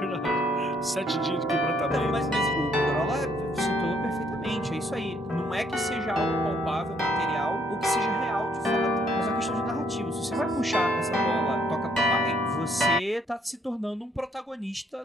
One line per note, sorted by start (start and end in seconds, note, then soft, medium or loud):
0.00 0.21 D4 soft
0.00 0.21 F#4 soft
0.00 0.22 D5 medium
0.24 1.03 D4 soft
0.24 1.03 F#4 soft
0.24 1.04 B4 medium
1.07 1.87 C4 medium
1.07 1.86 E4 soft
1.49 2.29 D5 medium
1.90 2.72 D3 medium
1.90 2.70 B3 soft
1.90 2.70 G4 soft
2.32 2.73 B5 medium
2.73 3.56 D3 medium
2.73 3.55 C4 soft
2.73 3.55 F#4 soft
2.73 3.55 A5 medium
3.58 4.42 G3 soft
3.58 5.26 G5 medium
4.45 5.27 B3 soft
4.45 5.27 G4 soft
5.30 6.12 B3 soft
5.30 6.12 G4 soft
5.73 6.13 A4 soft
5.73 6.14 F#5 medium
6.16 8.63 E3 medium
6.16 6.97 G4 soft
6.16 6.97 E5 medium
6.99 7.81 B3 soft
6.99 7.80 B4 medium
6.99 7.80 G5 medium
7.83 8.62 B3 soft
7.83 8.63 G4 soft
7.83 8.63 B4 medium
7.83 8.63 G5 medium
8.65 11.11 G3 medium
8.65 9.05 G4 medium
8.65 9.06 D5 medium
9.07 10.70 G4 soft
9.07 10.70 E5 medium
9.48 10.30 B3 soft
10.32 11.11 B3 soft
10.32 11.11 E4 soft
10.73 11.13 C5 medium
10.73 11.13 A5 medium
11.14 13.00 G3 medium
11.14 11.93 B4 medium
11.14 11.93 G5 medium
11.96 12.79 B3 soft
11.96 12.76 D5 medium
11.96 12.76 B5 medium
12.80 13.00 B3 soft
12.80 13.00 D4 medium
12.80 13.00 D5 medium
12.80 13.00 B5 medium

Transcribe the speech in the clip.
verdade. Sete dias de quebrantamento. Então, mas, mas o, o Grola citou perfeitamente, é isso aí. Não é que seja algo palpável, material, ou que seja real de fato, mas é uma questão de narrativa. Se você vai puxar essa bola, toca pro pai, você tá se tornando um protagonista